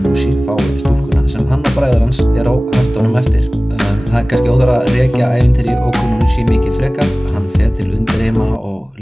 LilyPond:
<<
  \new Staff \with { instrumentName = "Synth keys" } { \time 4/4 \key a \major \tempo 4 = 112 << { r1 | r1 | r2 r8 fis''8 gis''8 a''8 | r1 | } \\ { <cis' eis' gis'>1 | <cis' e' a'>1 | <d' fis' b'>1 | <cis' fis' a'>2.~ <cis' fis' a'>8 <cis' fis' a'>8 | } >> }
  \new Staff \with { instrumentName = "FM bass" } { \clef bass \time 4/4 \key a \major cis,4 cis,8 cis8 cis,8 cis,8 b,,8 gis,,8 | a,,4 a,,8 a,8 a,,8 a,,8 gis,,8 a,,8 | b,,4 b,,8 b,8 b,,8 b,,8 a,,8 e,,8 | fis,,4 fis,,8 fis,8 fis,,8 fis,,8 e,,8 b,,8 | }
  \new DrumStaff \with { instrumentName = "Drums" } \drummode { \time 4/4 hh8 hh8 <hh sn>8 <hh bd>8 <hh bd>8 hh8 <hc hh sn>8 <hho bd>8 | <hh bd>8 hh8 <hh sn>8 hh8 <hh bd>8 hh8 <hc hh sn>8 hh8 | hh8 hh8 <hh sn>8 hh8 <hh bd>8 hh8 <hc hh sn>8 <hh bd>8 | <hh bd>8 hh8 <hh sn>8 hh8 <hh bd>8 hh8 <hc hh sn>8 hh8 | }
>>